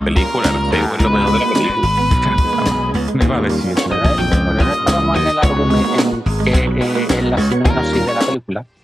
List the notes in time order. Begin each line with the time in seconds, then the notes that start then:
Already playing: C#2
0.16 F3 G3 A#3 C#4 F4 A#4, kick, open hi-hat
0.23 G3
0.44 C#2, snare, clap, closed hi-hat
0.72 D#2 F#3 A#4, open hi-hat
0.99 C#2 G#3 B3 D#4 F4 B4, kick, closed hi-hat
1.07 F#4
1.14 muted clean electric guitar stroke
1.27 G#3, open hi-hat
1.42 A#3
1.55 G#3, snare, clap, closed hi-hat
1.69 muted slap bass stroke
1.83 G#1, muted clean electric guitar stroke, open hi-hat
1.97 B3
2.11 B1, kick, closed hi-hat
2.25 G#3
2.38 G#3 B3 D#4 F#4, muted clean electric guitar stroke, kick, open hi-hat
2.45 G#4
2.53 A#3
2.66 B1, muted clean electric guitar stroke, snare, clap, closed hi-hat
2.94 C#2 B3, open hi-hat
3.08 G#3, closed hi-hat
3.21 D#2 D#3 G3 A#3 C#4 F4, kick, closed hi-hat, cowbell
3.37 muted clean electric guitar stroke
3.49 G3, open hi-hat
3.77 C#5, snare, clap, closed hi-hat, cowbell
3.91 F#3 D#5, muted slap bass stroke
4.04 A#1, muted clean electric guitar stroke, kick, open hi-hat
4.18 F#3 G5
4.32 C#2, kick, closed hi-hat, cowbell
4.59 G3 A#3 C#4 F4 D#5, kick, open hi-hat, cowbell
4.74 closed hi-hat
4.87 C#2, snare, clap, closed hi-hat, cowbell
5.15 D#2 F#3 D#5, open hi-hat, cowbell
5.29 closed hi-hat
5.42 C#2 G#3 B3 D#4 F4 C#5, kick, closed hi-hat, cowbell
5.50 F#4
5.57 muted clean electric guitar stroke
5.70 G#3, open hi-hat
5.85 A#3
5.98 A#3, snare, clap, closed hi-hat, cowbell
6.12 muted slap bass stroke
6.26 G#1 G#4, muted clean electric guitar stroke, open hi-hat
6.40 G#3
6.53 B1 B4, kick, closed hi-hat, cowbell
6.67 F#3
6.81 G#3 B3 D#4 F4, muted clean electric guitar stroke, open hi-hat, cowbell
6.89 F#4
6.95 A#3
7.09 B1 A#4, muted clean electric guitar stroke, snare, clap, closed hi-hat, cowbell
7.37 C#2 G#3 C#5, open hi-hat, cowbell
7.52 B3, closed hi-hat
7.65 D#2 D#3 G3 A#3 C#4 F4 A#4, kick, closed hi-hat, cowbell
7.79 muted clean electric guitar stroke
7.93 G3, open hi-hat
8.09 C#5
8.20 snare, clap, closed hi-hat, cowbell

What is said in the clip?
película. El Zeus ah, es lo mejor de la película. Me cago en la más. Me va a decir eso. Pero, no, pero no estábamos en el argumento, en que eh, en la sinopsis de la película.